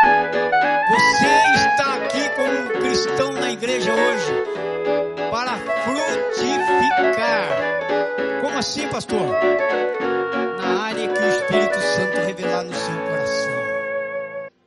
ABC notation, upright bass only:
X:1
M:3/4
L:1/8
Q:"Swing" 1/4=199
K:A
V:1 name="Upright bass" clef=bass
E,,6 | A,,,6 | A,,,6 | D,,2 C,,2 D,,2 |
^D,,6 | E,,6 | A,,,6 | D,,6 |
E,,6 | A,,,6 | B,,,6 | F,,,6 |
B,,,6 | E,,6 | A,,,6- | A,,,6 |]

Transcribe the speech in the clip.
Você está aqui como um cristão na igreja hoje, para frutificar. Como assim, pastor? Na área que o Espírito Santo revelar no seu coração.